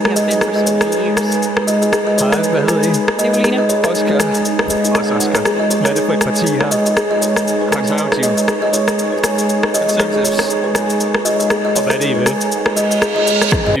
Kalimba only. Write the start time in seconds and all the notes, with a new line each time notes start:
0.05 B4
0.16 D#5
0.30 D#5
0.41 G#4
0.56 D#5
0.66 C#5
1.06 B4
1.17 G#5
1.57 B4
1.67 D#5
1.82 D#5
1.92 G#4
2.07 D#5
2.18 C#5
2.57 B4
2.68 G#5
3.08 B4
3.19 D#5
3.33 D#5
3.44 G#4
3.58 D#5
3.69 C#5
4.09 B4
4.19 G#5
4.59 B4
4.70 D#5
4.84 D#4
4.95 C#5
5.09 B4
5.20 C#5
5.45 G#4
5.59 D#5
5.70 C#5
6.10 B4
6.21 G#5
6.60 B4
6.71 D#5
6.85 D#5
6.96 G#4
7.11 D#5
7.22 C#5
7.61 B4
7.72 G#5
8.12 B4
8.23 D#5
8.37 D#5
8.48 G#4
8.62 D#5
8.73 C#5
9.12 B4
9.23 G#5
9.63 B4
9.74 D#5
9.88 D#5
9.99 G#4
10.14 D#5
10.24 C#5
10.64 B4
10.75 G#5
11.14 B4
11.25 D#5
11.39 D#5
11.50 G#4
11.65 D#5
11.75 C#5
12.15 B4
12.26 G#5
12.65 B4
12.76 D#5
12.91 D#5
13.01 G#4
13.16 D#5
13.27 C#5
13.52 G#4
13.66 D#5